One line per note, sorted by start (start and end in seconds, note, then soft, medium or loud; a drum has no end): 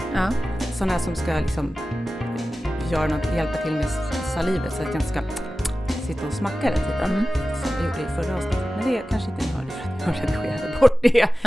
0.00 0.22 F3 medium
0.00 0.22 A#3 medium
0.00 0.22 C4 medium
0.00 0.23 D#4 medium
0.00 0.15 F4 medium
0.00 0.23 G#4 medium
0.00 closed hi-hat medium
0.15 0.43 A#1 medium
0.30 0.74 F3 medium
0.30 0.74 A#3 medium
0.30 0.74 C4 medium
0.30 0.74 D#4 medium
0.30 0.74 G#4 medium
0.30 closed hi-hat medium
0.43 0.85 A#1 medium
0.43 0.60 G4 medium
0.60 snare loud
0.60 closed hi-hat medium
0.88 1.16 A#1 medium
0.88 1.10 F3 medium
0.88 1.10 A#3 medium
0.88 1.11 C4 medium
0.88 1.11 D#4 medium
0.88 1.04 F4 medium
0.88 1.11 G#4 medium
0.88 closed hi-hat medium
1.16 1.48 D2 medium
1.16 1.61 F3 medium
1.16 1.61 A#3 medium
1.16 1.62 C4 medium
1.16 1.62 D#4 medium
1.16 1.62 G#4 medium
1.16 closed hi-hat medium
1.32 1.40 D#4 medium
1.48 1.75 A#1 medium
1.48 kick medium
1.48 closed hi-hat medium
1.76 1.98 F3 medium
1.76 1.99 A#3 medium
1.76 1.99 C4 medium
1.76 1.99 D#4 medium
1.76 1.92 F4 medium
1.76 1.99 G#4 medium
1.76 muted fretless electric bass stroke soft
1.76 closed hi-hat medium
1.91 2.05 A#2 medium
2.06 2.49 F3 medium
2.06 2.50 A#3 medium
2.06 2.50 C4 medium
2.06 2.50 D#4 medium
2.06 2.50 G#4 medium
2.06 muted fretless electric bass stroke soft
2.06 closed hi-hat medium
2.20 2.48 A#2 medium
2.20 2.37 G4 medium
2.37 snare medium
2.52 snare medium
2.64 2.94 A#1 medium
2.64 2.87 F3 medium
2.64 2.87 A#3 medium
2.64 2.87 C4 medium
2.64 2.87 D#4 medium
2.64 2.80 F4 medium
2.64 2.87 G4 medium
2.64 high tom medium
2.81 mid tom medium
2.93 3.22 G#1 medium
2.93 3.23 F3 medium
2.93 3.21 A#3 medium
2.93 3.22 C4 medium
2.93 4.12 D#4 loud
2.93 3.22 D#4 medium
2.93 3.24 G#4 medium
2.93 mid tom medium
3.09 3.17 D#4 medium
3.09 floor tom medium
3.22 3.51 G#1 medium
3.22 3.46 G#3 medium
3.22 3.47 A#3 medium
3.22 3.47 C4 medium
3.22 3.39 D#4 medium
3.22 3.47 D#4 medium
3.22 3.47 F#4 medium
3.22 kick medium
3.22 closed hi-hat medium
3.52 3.74 G#3 soft
3.52 3.74 A#3 medium
3.52 3.75 C4 medium
3.52 3.75 D#4 medium
3.52 3.69 D#4 medium
3.52 3.74 F#4 medium
3.52 closed hi-hat soft
3.82 4.10 G#1 medium
3.82 4.26 G#3 medium
3.82 4.26 A#3 medium
3.82 4.26 C4 medium
3.82 4.26 D#4 medium
3.82 4.26 F4 medium
3.82 kick medium
3.82 closed hi-hat medium
4.10 4.25 D#2 medium
4.10 4.40 C4 medium
4.10 4.27 C4 medium
4.10 snare loud
4.10 closed hi-hat medium
4.26 4.40 C2 medium
4.40 4.63 G#3 medium
4.40 4.72 A#3 medium
4.40 4.63 A#3 soft
4.40 4.63 C4 medium
4.40 4.63 D#4 soft
4.40 4.64 F#4 medium
4.40 muted fretless electric bass stroke soft
4.40 closed hi-hat medium
4.56 4.97 C2 medium
4.70 5.14 G#3 soft
4.70 4.85 G#3 medium
4.70 5.14 A#3 medium
4.70 5.14 C4 medium
4.70 5.14 D#4 medium
4.70 5.15 F#4 medium
4.70 closed hi-hat medium
4.85 4.92 G#3 medium
4.85 4.93 C4 medium
4.99 5.27 G#1 medium
4.99 5.62 F#3 medium
4.99 5.15 D#4 medium
4.99 kick medium
4.99 closed hi-hat medium
5.29 5.51 G#3 medium
5.29 5.51 A#3 medium
5.29 5.51 C4 medium
5.29 5.45 D#4 medium
5.29 5.52 D#4 medium
5.29 5.52 F4 medium
5.29 closed hi-hat medium
5.59 5.86 G#1 medium
5.59 6.02 G#3 medium
5.59 6.02 A#3 medium
5.59 6.02 C4 soft
5.59 6.03 D#4 medium
5.59 6.03 F#4 medium
5.59 kick medium
5.59 closed hi-hat soft
5.88 6.02 D#2 medium
5.88 6.04 C4 medium
5.88 snare loud
5.88 closed hi-hat medium
6.02 6.16 C2 medium
6.17 6.39 G#3 medium
6.17 6.39 A#3 medium
6.17 6.39 C4 medium
6.17 6.39 D#4 medium
6.17 6.40 G#4 medium
6.17 muted fretless electric bass stroke soft
6.17 closed hi-hat soft
6.32 6.73 G#2 medium
6.47 6.75 G#3 medium
6.47 6.75 A#3 medium
6.47 6.77 C4 medium
6.47 7.64 D#4 loud
6.47 6.75 D#4 medium
6.47 6.76 F4 medium
6.47 closed hi-hat medium
6.61 6.69 C4 medium
6.75 7.04 C#2 medium
6.75 7.00 G#3 medium
6.75 7.00 A#3 medium
6.75 7.00 C#4 medium
6.75 6.90 D#4 medium
6.75 7.00 D#4 medium
6.75 7.00 F4 medium
6.75 kick medium
6.75 closed hi-hat medium
7.04 7.27 G#3 medium
7.04 7.28 A#3 medium
7.04 7.28 C#4 medium
7.04 7.20 D#4 medium
7.04 7.28 D#4 soft
7.04 7.28 G#4 medium
7.04 closed hi-hat soft
7.35 7.62 C#2 medium
7.35 7.78 G#3 medium
7.35 7.78 A#3 medium
7.35 7.78 C#4 medium
7.35 7.78 D#4 medium
7.35 7.78 F4 medium
7.35 kick medium
7.35 closed hi-hat soft
7.62 7.78 G#1 medium
7.62 7.94 C4 medium
7.62 7.79 C#4 medium
7.62 snare loud
7.62 closed hi-hat medium
7.79 7.92 F2 medium
7.92 8.15 G#3 medium
7.92 8.22 A#3 medium
7.92 8.15 A#3 medium
7.92 8.15 C#4 medium
7.92 8.16 D#4 medium
7.92 8.16 G#4 medium
7.92 muted fretless electric bass stroke soft
7.92 closed hi-hat medium
8.08 8.49 C#2 medium
8.21 8.35 G#3 medium
8.21 8.51 G#3 medium
8.21 8.51 A#3 medium
8.21 8.51 C#4 medium
8.21 8.52 D#4 medium
8.21 8.51 F4 medium
8.21 closed hi-hat medium
8.36 8.52 G#3 medium
8.36 8.45 C#4 medium
8.50 8.80 F#2 medium
8.50 9.17 F#3 medium
8.50 8.76 G#3 medium
8.50 8.76 A#3 medium
8.50 8.76 C#4 medium
8.50 8.67 F4 medium
8.50 8.76 F4 medium
8.50 8.76 F#4 medium
8.50 kick medium
8.50 closed hi-hat medium
8.81 9.03 G#3 medium
8.81 9.03 A#3 medium
8.81 9.03 C#4 medium
8.81 8.97 F4 medium
8.81 9.03 F4 medium
8.81 9.03 G#4 medium
8.81 closed hi-hat medium
9.10 9.38 F#2 medium
9.10 9.54 G#3 medium
9.10 9.54 A#3 soft
9.10 9.54 C#4 medium
9.10 9.54 F4 medium
9.10 9.54 F#4 medium
9.10 kick medium
9.10 closed hi-hat medium
9.40 9.54 C#2 medium
9.40 9.56 C#4 medium
9.40 snare loud
9.40 closed hi-hat medium
9.55 9.68 C3 medium
9.68 9.90 G#3 medium
9.68 9.91 A#3 medium
9.68 9.91 C#4 medium
9.68 9.91 F4 medium
9.68 9.91 F#4 medium
9.68 muted fretless electric bass stroke soft
9.68 closed hi-hat medium
9.84 10.25 F#2 medium
9.99 10.26 G#3 medium
9.99 10.26 A#3 soft
9.99 10.28 C#4 soft
9.99 10.88 D#4 medium
9.99 10.29 F4 soft
9.99 10.27 F#4 medium
9.99 closed hi-hat medium
10.13 10.21 C#4 medium
10.28 10.55 G#2 medium
10.28 10.51 G#3 medium
10.28 10.51 A#3 medium
10.28 10.52 C4 medium
10.28 10.43 D#4 medium
10.28 10.52 D#4 medium
10.28 10.52 F#4 medium
10.28 kick medium
10.28 closed hi-hat medium
10.57 10.79 G#3 medium
10.57 10.79 A#3 soft
10.57 10.80 C4 soft
10.57 10.73 D#4 medium
10.57 10.80 D#4 medium
10.57 10.80 F4 medium
10.57 closed hi-hat medium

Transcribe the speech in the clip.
Ja, Sådana som ska liksom göra något, hjälpa till med salivet så att jag inte ska sitta och smacka hela tiden. Mm. Som jag gjorde i förra avsnittet. Men det kanske inte ni hörde för att jag redigerade bort det